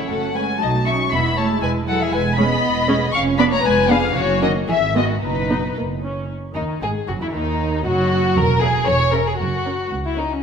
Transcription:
0.00 C#5
0.09 F#1 F#3 A3 C#4 A4 F#5
0.34 G#3 A3 C#4 B4 G#5
0.59 B1 F#3 A3 D#4 D#5 A5
0.86 F#3 C#4 D#4 E5 C#6
1.11 E1 G#3 B3 E4 E5 B5
1.36 G#3 A3 E4 C#5 A5
1.62 E1 G#3 B4 G#5
1.87 F#3 G#3 E4 A4 F#5
2.00 E3 G#4 E5
2.12 E1 G#3 B4 G#5
2.36 G#3 B3 C#4 D#5 B5
2.64 E1
2.89 G#3 C#4
3.12 F1 C#4 F5 C#6
3.39 B3 D4 D5 B5
3.52 A#3 C#5 A#5
3.64 F1 G#3 B4 G#5
3.89 F3 B3 D4 G#4 F5
4.15 F#1 C#3 F#4 C#5
4.42 D#3 A#3 C#4 F#4 D#5
4.68 G#1 E3 G#4 E5
4.95 D#3 G#3 B3 F#4 D#5
5.22 F#1 B2 D#4 B4
5.50 B3 D#4
5.77 F#1 A#3
6.03 C#4
6.55 D#2 D#3 D#4
6.82 G#1 G#2 G#3 G#4
7.07 F#1 F#2 F#3 F#4
7.20 E2 E3 E4
7.33 D#2 D#3 D#4
7.85 F#1 F#2 F#3 F#4
8.36 E1 E2 A#4
8.61 C#4 G#4 E5
8.87 E1 E2 C#5
9.12 C#4 G#4 A#4 E5
9.27 G#4
9.38 F#1 F#2 F#4
9.65 C#4 A#4 C#5
9.91 C#2
10.05 E4
10.18 C#4 D#4 A#4 C#5
10.32 C#4

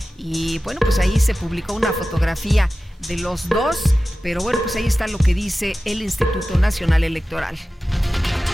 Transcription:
0.00 shaker
0.34 shaker
0.48 shaker
0.68 shaker
0.82 G1, kick, cross-stick
1.02 shaker
1.16 kick, shaker
1.35 shaker
1.69 shaker
1.83 cross-stick, shaker
2.03 shaker
2.17 kick
2.36 shaker
2.50 kick, shaker
2.70 shaker
3.03 shaker
3.18 shaker
3.38 shaker
3.51 cross-stick
3.72 shaker
3.86 kick, shaker
4.06 shaker
4.40 shaker
4.53 cross-stick, shaker
4.74 shaker
4.87 kick
5.07 shaker
5.20 kick, shaker
5.41 shaker
5.74 shaker
5.88 shaker
6.08 shaker
6.21 kick, cross-stick
6.42 shaker
6.55 kick
6.89 kick

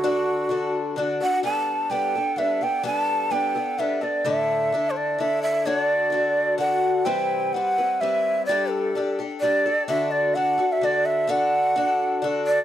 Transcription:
Already playing: F#4
0.04 D3 D4 F#4 A4
0.49 D3 D4 F#4 A4
0.96 D3 D4 F#4 A4
1.21 D4 F#4 A4 F#5
1.43 G3 B3 D4 A4 A5
1.90 G3 B3 D4 A4 G5
2.16 B3 D4 A4
2.36 G3 B3 D4 A4 E5
2.61 B3 D4 A4 G5
2.83 G3 B3 D4 A4 A5
3.30 G3 B3 D4 A4 G5
3.55 B3 D4 A4
3.78 G3 B3 D4 A4 E5
4.01 B3 D4 A4 D5
4.24 A2 D3 D4 E4 A4 E5
4.72 D3 D4 E4 A4
4.90 C5
4.97 D5
5.19 D3 D4 E4 A4 E5
5.43 E5
5.66 D3 D4 F#4 A4 C#5
5.81 D5
6.10 D3 D4 F#4 A4
6.58 D3 D4 F#4 A4 F#5
7.05 C3 E3 G3 C4 E4 B4 G5
7.53 G3 C4 E4 B4 F#5
7.78 G3 C4 E4 B4
8.01 G3 C4 E4 B4 E5
8.46 G3 D4 G4 D5
8.51 A4
8.70 A4
8.95 G3 D4 G4 A4
9.19 D4 G4 A4
9.40 G3 D4 G4 D5
9.45 A4
9.66 D4 G4 A4
9.88 D3 D4 F#4 A4 E5
10.11 D5
10.34 D3 D4 F#4 A4 F#5
10.58 D4 F#4 A4
10.72 E5
10.81 D3 D4 F#4 A4 D5
11.06 E5
11.27 D3 D4 F#4 A4 F#5
11.76 D3 D4 F#4 A4
12.22 D3 D4 F#4 A4
12.47 D5

